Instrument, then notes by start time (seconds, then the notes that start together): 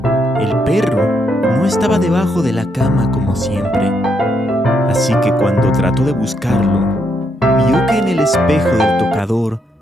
grand piano
0.04 C3 E4 G4 E5
0.35 A4 F5
0.50 B2 D4 G4 E5
0.80 F4 D5
0.96 A2 C4 E4 C5
1.28 D4 B4
1.43 G2 B3 E4 C5
1.72 C4 A4
1.88 F2 F3
2.35 F3 A3 C4
2.80 C2 C3
3.27 F#1 F#2
3.41 C5
3.56 D5
3.65 E5
3.73 G2 B3 B4 F5
4.04 B4 G5
4.19 A2 C4 B4 F5
4.48 G4 E5
4.64 C3 E4 F4 D5
4.96 E4 C5
5.11 B2 D4 F4 D5
5.41 E4 C5
5.57 C2 C3
6.03 E3 G3 C4
6.49 G1 G2
6.95 E3 G3 C4
7.42 C2 C3 G4 E5
7.73 A#4 G5
7.88 G3 A#3 C4 A4 F5
8.18 G4 E5
8.33 F2 F3 F4 D5
8.65 E4 C5
8.80 F3 A3 C4 C5 G5
9.11 A4 F5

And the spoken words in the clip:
El perro no estaba debajo de la cama como siempre, así que cuando trató de buscarlo, vio que en el espejo del tocador